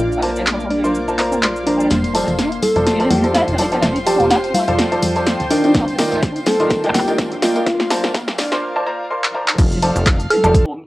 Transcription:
Already playing: A#3 D5 F5 D6
0.00 A#1 F4
0.12 shaker
0.22 A#3 F4 A#4 C5 D5 A5, open hi-hat
0.36 shaker
0.45 C6, clap, shaker
0.60 shaker
0.70 D4, open hi-hat
0.84 A#3 F4 A#4 C5 D5 C6, shaker
0.95 shaker
1.08 A#3 F4 A#4 C5 D5 A5, shaker
1.19 A#3 F4 A#4 C5 D5 A#5, clap, open hi-hat
1.32 shaker
1.43 A#3 F4 A#4 C5 D5 C6, clap, shaker
1.56 shaker
1.67 F3 D4 F4 A#4 C5 D5 A#5, open hi-hat
1.80 shaker
1.90 F1 F4 C5 C6, snare, closed hi-hat, tambourine, high conga
2.04 C5, closed hi-hat, tambourine
2.15 F3 F4 A4 C5 D5 A5, open hi-hat, tambourine
2.28 F1, closed hi-hat, tambourine
2.39 snare, closed hi-hat, tambourine
2.52 closed hi-hat, tambourine
2.62 A4, open hi-hat, tambourine, high conga
2.74 F1 F3 F4 A4 C5 D5 G5 A5, closed hi-hat, tambourine
2.87 snare, closed hi-hat, tambourine
3.00 F3 F4 A4 C5 D5 A5, closed hi-hat, tambourine
3.10 F2 G4, open hi-hat, tambourine, high conga
3.24 F3 F4 A4 C5 D5 A5, closed hi-hat, tambourine
3.35 snare, closed hi-hat, tambourine
3.48 F1, closed hi-hat, tambourine
3.58 F3 F4 A4 C5 D5 A5, open hi-hat, tambourine, high conga
3.72 F3 F4 A4 C5 D5 A5, closed hi-hat, tambourine
3.82 F1, snare, closed hi-hat, tambourine, high conga
3.96 closed hi-hat, tambourine
4.06 F3 F4 G4 A4 C5 D5 A5, open hi-hat, tambourine
4.20 F1, closed hi-hat, tambourine
4.30 snare, closed hi-hat, tambourine
4.44 closed hi-hat, tambourine
4.54 F4, open hi-hat, tambourine, high conga
4.67 F1 F3 F4 A4 C5 D5 A5, closed hi-hat, tambourine
4.79 snare, closed hi-hat, tambourine
4.92 F3 F4 A4 C5 D5 A5, closed hi-hat, tambourine
5.02 F2, open hi-hat, tambourine, high conga
5.16 F3 F4 A4 C5 D5 A5, closed hi-hat, tambourine
5.26 snare, closed hi-hat, tambourine
5.40 D#1, closed hi-hat, tambourine
5.50 D#3 D4 F4 A#4 D5 D#5 G5, open hi-hat, tambourine
5.59 A#3
5.64 D#3 F4 A#4 D5 D#5 G5, closed hi-hat, tambourine
5.74 D#1, kick, snare, closed hi-hat, tambourine, high conga
5.88 closed hi-hat, tambourine
5.98 D#3 F4 A#4 D5 D#5 G5, snare, open hi-hat, tambourine
6.12 D#1, closed hi-hat, tambourine
6.23 kick, snare, closed hi-hat, tambourine
6.36 closed hi-hat, tambourine
6.46 A4 F5, snare, open hi-hat, tambourine, high conga
6.60 D#1 D#3 F4 A#4 D5 D#5 C6, closed hi-hat, tambourine
6.70 kick, snare, closed hi-hat, tambourine
6.84 D#3 F4 A#4 D5 D#5 G5, closed hi-hat, tambourine
6.94 D#2 G4, snare, open hi-hat, tambourine, high conga
7.08 D#3 F4 A#4 D5 D#5 G5, closed hi-hat, tambourine
7.18 kick, snare, closed hi-hat, tambourine
7.32 D#1, closed hi-hat, tambourine
7.42 A#3 F4 A#4 D5 D#5 G5, snare, open hi-hat, tambourine, high conga
7.56 A#3 F4 A#4 D5 D#5 G5, closed hi-hat, tambourine
7.66 A#1 F4, kick, snare, closed hi-hat, tambourine, high conga
7.80 snare, closed hi-hat, tambourine
7.90 A#3 F4 A#4 C5 D5 A5, snare, open hi-hat, tambourine
8.04 A#1, snare, closed hi-hat, tambourine
8.14 kick, snare, closed hi-hat, tambourine
8.28 snare, closed hi-hat, tambourine
8.38 D4, snare, open hi-hat, tambourine, high conga
8.52 A#1 A#3 F4 A#4 C5 D5 C6, snare, closed hi-hat, tambourine
8.76 A#3 F4 A#4 C5 D5 A5
8.86 A#3 F4 A#4 C5 D5 A#5
9.11 A#3 F4 A#4 C5 D5 C6
9.24 clap
9.35 F3 F4 A#4 C5 D5 A#5
9.48 clap
9.59 F1 F4 F5 F6, kick, closed hi-hat, crash, shaker
9.72 closed hi-hat, shaker
9.82 F3 F4 A4 C5 D5 A5, open hi-hat
9.96 F1, closed hi-hat, shaker
10.06 C5, kick, clap, closed hi-hat, shaker
10.20 closed hi-hat, shaker
10.30 A4 G5, open hi-hat, high woodblock
10.44 F1 F3 F4 A4 C5 D5 A5, closed hi-hat, shaker
10.55 kick, closed hi-hat, shaker

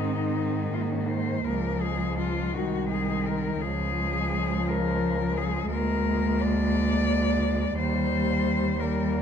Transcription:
Already playing: G#2 D#3 C4 D#4
0.72 A#3 F4
0.81 D#4
0.91 C#4
1.00 D#4
1.09 C5
1.44 C#2 F3 G#3 A#4
1.82 G#4
2.18 F4
2.53 C2 D#3 G#3 F#4
2.89 G#4
3.26 A#4
3.61 C#2 F3 G#3 G#4
4.68 A#4
5.37 G#4
5.71 D2 G#3 A#3 A#4
6.41 D5
7.78 D#2 G3 A#3 C5
8.79 G3 A#3 A#4

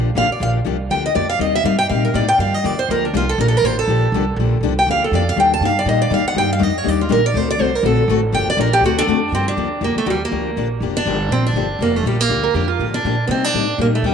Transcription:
Already playing: A#1
0.15 A1 D3 F3 A#3 D4 G4 F5
0.29 D5, muted upright bass stroke
0.40 A#1 D3 F3 A#3 D4 G4 F5
0.65 C2 D3 F3 A#3 D4 G4
0.90 D2 D3 F3 A#3 D4 G4 G5
1.06 D#5
1.15 F2 D3 F3 A#3 D4 G4 D5
1.30 F5
1.39 D#2 C3 G3 A#3 D#4 G4 D#5
1.55 E5
1.64 G2 C3 G3 A#3 D#4 G4 F5
1.79 G5
1.89 A#2 C3 G3 A#3 D#4 G4 F5
2.05 A#4
2.14 A2 C3 G3 A#3 D#4 G4 D5
2.28 G5
2.38 G2 D3 F3 A#3 D4 G4 F5
2.54 D#5
2.64 F2 D3 F3 A#3 D4 G4 D5
2.79 C5
2.89 D2 D3 F3 A#3 D4 G4 A#4
3.05 D4
3.14 C2 D3 F3 A#3 D4 F4 G4
3.29 A4
3.38 A#1 D3 F3 A#3 D4 G4 A#4
3.48 A4
3.57 A#4
3.62 A1 D3 F3 A#3 D4 G4 C5
3.79 A4
3.87 A#1 D3 F3 A#3 D4 G4
4.12 C2 D3 F3 A#3 D4 G4
4.36 A#1 D3 F3 A#3
4.41 D4 G4
4.61 C2 D3 F3 A#3 D4 G4
4.79 G5
4.86 D2 D3 F3 A#3 D4 G4
4.91 F5
5.04 A4
5.11 F2 D3 F3 A#3 D4 G4 D5
5.29 F5
5.36 D#2 D#3 G3 A#3 D4 G4 G5
5.54 A5
5.60 G2 D#3 G3 A#3 D4 G4
5.65 F5
5.79 D5
5.85 A#2 D#3 G3 A#3 D4 G4 D#5
6.02 D5
6.10 G#2 D#3 G3 A#3 D4 G4 F5
6.24 F#5, muted upright bass stroke
6.34 G2 D#3 G3 A#3 D4 G4 G5
6.53 F5
6.59 F2 D#3 G3 A#3 D4 G4
6.63 D#5
6.78 C#5
6.84 D#2 D#3 G3 A#3 D4 G4
6.88 D5
7.01 F4
7.09 A#1 D#3 G3 A#3 D4 G4 A#4
7.26 D5
7.34 D2 D3 A3 C4 F#4 A4 C5
7.50 D5
7.58 C2 D3 A3 C4 F#4 A4 C5
7.75 A#4
7.83 A#1 D3 A3 C4 F#4 A4
8.08 A1 D3 A3 C4 F#4 A4
8.32 G1 D3 F3 A#3 D4 G4 G5
8.47 D5, muted upright bass stroke
8.57 A#1 D3 F3 A#3 D4 G4 A#4
8.73 G4
8.81 D2 D3 A3 C4 F#4 A4
8.86 F#4
8.98 D4 A4
9.07 F2 D3 A3 C4 F#4 A4
9.32 G2 D3 F3 A#3 C4 D4 G4
9.48 D4
9.56 D#2 D3 F3 A#3 D4 G4
9.81 F2 D3 F3 A#3 D4 G4
9.96 A3, muted upright bass stroke
10.06 D#2 D3 F3 F#3 A#3 D4 G4
10.10 G3
10.25 A#3
10.31 D2 D3 F3 A#3 D4 G4
10.56 A#1 D3 F3 A#3 D4 G4
10.80 F1 D3 F3 A#3 D4 G4
10.97 D4
11.05 G1 D3 F3 A#3 D4 G4
11.29 A#1 D3 F3 A#3 C4 D4 G4
11.47 D4
11.53 G1 D3 F3 A#3 D4 G4
11.79 F1 D3 F3 A#3 D4 G4
11.96 A3
12.03 A#1 D3 F3 G3 A#3 D4 G4
12.20 A#3
12.29 D2 D3 F3 A#3 D4 G4
12.43 A#4
12.54 F2 D3 F3 A#3 D4 G4
12.68 F4
12.79 A2 D3 F3 A#3 D4 G4
12.94 D4
13.04 A#2 D3 F3 A#3 D4 G4
13.27 C3 G3 A#3 B3 C4 D#4 G4
13.44 D4
13.54 A2 C3 G3 A#3 D#4 G4
13.78 A#2 C3 G3 A#3 D#4 G4
13.95 A3
14.02 D#2 C3 G3 A#3 D#4 G4

